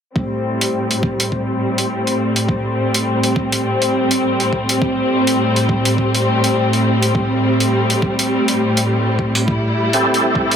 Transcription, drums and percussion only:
0.16 kick
0.61 closed hi-hat
0.91 closed hi-hat
1.03 kick
1.20 closed hi-hat
1.32 kick
1.78 closed hi-hat
2.07 closed hi-hat
2.36 closed hi-hat
2.49 kick
2.94 closed hi-hat
3.23 closed hi-hat
3.36 kick
3.52 closed hi-hat
3.82 closed hi-hat
4.11 closed hi-hat
4.40 closed hi-hat
4.53 kick
4.69 closed hi-hat
4.82 kick
5.27 closed hi-hat
5.56 closed hi-hat
5.69 kick
5.85 closed hi-hat
5.98 kick
6.15 closed hi-hat
6.44 closed hi-hat
6.73 closed hi-hat
7.03 closed hi-hat
7.15 kick
7.60 closed hi-hat
7.90 closed hi-hat
8.02 kick
8.19 closed hi-hat
8.48 closed hi-hat
8.77 closed hi-hat
9.19 kick
9.35 closed hi-hat
9.48 kick
9.93 closed hi-hat
10.14 closed hi-hat
10.35 kick
10.51 closed hi-hat

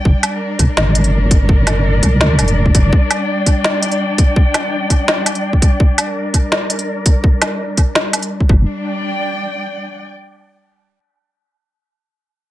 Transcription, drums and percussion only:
0.05 kick
0.23 closed hi-hat, low woodblock
0.59 kick, closed hi-hat
0.77 snare
0.95 closed hi-hat
1.04 closed hi-hat
1.31 kick, closed hi-hat
1.49 kick
1.67 snare, closed hi-hat, low woodblock
2.03 kick, closed hi-hat
2.21 snare
2.39 closed hi-hat, low woodblock
2.48 closed hi-hat
2.66 kick
2.75 kick, closed hi-hat
2.93 kick
3.11 closed hi-hat, low woodblock
3.46 kick, closed hi-hat
3.64 snare
3.83 closed hi-hat
3.92 closed hi-hat
4.18 kick, closed hi-hat
4.36 kick
4.54 snare, closed hi-hat, low woodblock
4.90 kick, closed hi-hat
5.08 snare
5.26 closed hi-hat, low woodblock
5.35 closed hi-hat
5.53 kick
5.62 kick, closed hi-hat
5.80 kick
5.98 closed hi-hat, low woodblock
6.34 kick, closed hi-hat
6.52 snare
6.70 closed hi-hat
6.79 closed hi-hat
7.06 kick, closed hi-hat
7.24 kick
7.42 snare, closed hi-hat, low woodblock
7.77 kick, closed hi-hat
7.95 snare
8.13 closed hi-hat, low woodblock
8.22 closed hi-hat
8.40 kick
8.49 kick

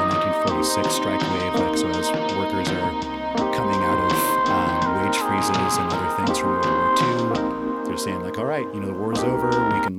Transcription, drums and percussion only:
0.11 snare, closed hi-hat
0.47 kick, closed hi-hat
0.84 snare, closed hi-hat
1.20 snare, open hi-hat
1.40 closed hi-hat
1.57 kick, closed hi-hat
1.94 closed hi-hat
2.14 snare
2.29 closed hi-hat
2.65 snare, closed hi-hat
2.84 kick
3.02 closed hi-hat
3.37 kick, closed hi-hat
3.73 closed hi-hat
3.93 kick
4.10 snare, closed hi-hat
4.46 snare, closed hi-hat
4.67 snare
4.82 kick, closed hi-hat
5.18 closed hi-hat
5.38 snare
5.54 snare, closed hi-hat
5.74 snare
5.90 snare, closed hi-hat
6.26 kick, closed hi-hat
6.63 snare, closed hi-hat
6.99 snare, open hi-hat
7.19 closed hi-hat
7.35 kick, closed hi-hat
9.15 kick, closed hi-hat
9.52 closed hi-hat
9.71 kick

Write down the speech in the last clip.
1946 strike wave. Like so, as workers are coming out of um, wage freezes and other things from World War II. They're saying like, all right, you know, the war is over. We can